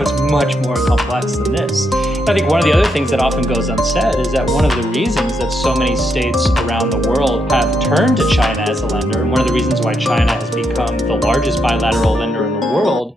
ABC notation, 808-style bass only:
X:1
M:4/4
L:1/16
Q:1/4=129
K:Ablyd
V:1 name="808-style bass" clef=bass
C,,3 C,3 C,,3 C,2 C,,2 C, G,,2 | F,,,2 A,,, F,,3 F,,4- F,, F,,,4- F,,, | F,,,3 F,,,3 F,,,2 F,, z2 F,,,3 F,,,2 | A,,,3 A,,,2 E,, E,,4 C, A,,,4- A,,, |
A,,,3 A,,3 A,,,3 A,,2 A,,,2 A,, E,,2 | B,,,2 D,, B,,3 B,,4- B,, B,,,4- B,,, | B,,,3 B,,,3 B,,,2 z8 |]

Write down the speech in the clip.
it's much more complex than this. And I think one of the other things that often goes unsaid is that one of the reasons that so many states around the world have turned to China as a lender, and one of the reasons why China has become the largest bilateral lender in the world